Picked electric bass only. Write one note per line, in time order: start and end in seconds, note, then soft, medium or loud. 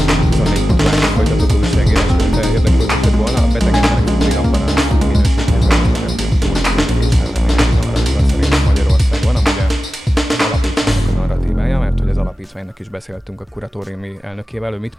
0.00 0.31 D#3 loud
0.33 0.44 D#3 loud
0.46 0.51 D#4 medium
0.70 0.78 F3 loud
0.79 1.02 D#3 loud
1.03 1.15 G#3 medium
1.16 1.25 A#3 medium
1.26 1.38 D#3 loud
1.40 1.45 D#4 medium
1.63 1.68 F3 medium
2.10 2.32 C4 medium
2.33 2.39 D#4 medium
2.43 2.50 D#4 medium
2.67 2.74 F3 medium
3.03 3.09 G#3 loud
3.13 3.26 G#3 loud
3.37 3.59 A#3 medium
3.61 4.06 G#3 loud
4.07 4.19 G#3 loud
4.21 4.26 G#3 medium
4.44 4.53 A#3 loud
4.54 4.77 G#3 loud
4.78 4.90 C#4 medium
4.91 5.00 D#4 medium
5.01 5.13 G#3 loud
5.15 5.20 G#3 medium